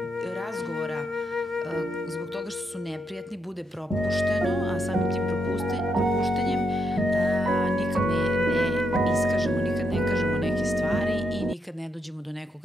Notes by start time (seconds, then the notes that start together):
Already playing: A#2 A#4
0.58 A#3
1.71 F3 D4 A#4
3.90 F#1 F#2 D#5
4.41 F#3 C#4 F4 C#5 F5
4.93 F#1 F#2 F#4 A#4 C#5 F#5
5.46 F#3 C#4
5.60 G#5
5.69 F#5
5.79 F5
5.88 F#5
5.94 F#1 F#2 A#4 F#5 A#5
6.46 F#3 C#4
6.97 F#1 F#2 D#5
7.46 F#3 C#4 B4 C#5 B5
7.95 F#1 F#2 B4 C#5 C#6
8.46 F#3 B3 D#4
8.93 F#1 F#2 B4 D#5 F#5 B5
9.43 F#3 B3 D#4 C#5
9.92 F#1 F#2 B4
10.42 F#3 B3 D#4 D#5
10.91 F#1 F#2
11.40 F#3 B3 D#4